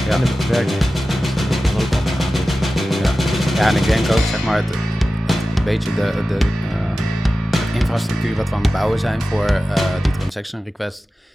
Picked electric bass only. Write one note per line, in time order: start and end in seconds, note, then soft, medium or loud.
0.00 0.18 C2 medium
0.24 0.49 C2 loud
0.53 0.78 G2 medium
0.81 1.06 C2 loud
1.09 1.34 C2 medium
1.37 1.86 C2 loud
1.93 2.43 C2 loud
2.49 2.74 C2 loud
2.77 3.02 G2 medium
3.05 3.30 C2 loud
3.33 3.58 C2 medium
3.63 4.11 C2 medium
4.18 4.42 A1 loud
4.46 4.70 A1 medium
4.74 4.98 A1 medium
5.01 5.25 A1 medium
5.30 5.54 A1 loud
5.57 5.81 A1 medium
5.85 6.10 A1 medium
6.13 6.38 A1 medium
6.41 6.66 A1 loud
6.70 6.94 A1 medium
6.99 7.22 A1 loud
7.26 7.50 A1 medium
7.54 7.78 A1 loud
7.81 8.05 A1 loud
8.09 8.33 A1 loud
8.36 8.61 F#1 medium
8.65 8.89 G1 loud
8.92 9.17 G1 medium
9.20 9.45 G1 loud
9.49 9.73 G1 medium
9.77 10.01 G1 loud
10.05 10.29 G1 loud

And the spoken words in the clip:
En de werknemers trouwens, die hadden ook allemaal aandelenpakket. Ja. ja, en ik denk ook, zeg maar, het, het, het beetje de, de, uh, het infrastructuur wat we aan het bouwen zijn voor uh, die transaction request.